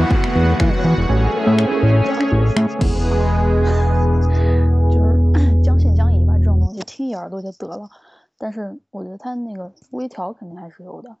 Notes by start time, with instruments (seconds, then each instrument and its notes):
Already playing: analog synth pad E3 B3 F#4, downlifter
0.00 synth pluck F#3 B3 E4 F#4, supersaw synth F#4 F#5
0.11 kick
0.24 finger snap
0.35 analog synth bass E2
0.60 analog synth bass E3, supersaw synth F#4 F#5, finger snap, kick
0.84 analog synth bass E2
0.98 analog synth bass E1
1.09 analog synth bass A1, synth pluck A3 C#4 E4 G#4, analog synth pad A3 C#4 G#4, supersaw synth C#4 C#5
1.34 supersaw synth E4 E5
1.46 analog synth bass A2, synth pluck A3 C#4 E4 G#4
1.59 finger snap
1.71 synth pluck A3 C#4 E4 G#4, supersaw synth C#4 C#5
1.83 analog synth bass A1
1.96 supersaw synth C#4 C#5
2.21 finger snap
2.32 analog synth bass A1
2.57 analog synth bass A2, finger snap
2.79 analog synth bass E1, analog synth pad E3 B3 G#4, synth pluck G#3 B3 E4, supersaw synth G#3, kick, crash
2.83 synth pluck G#4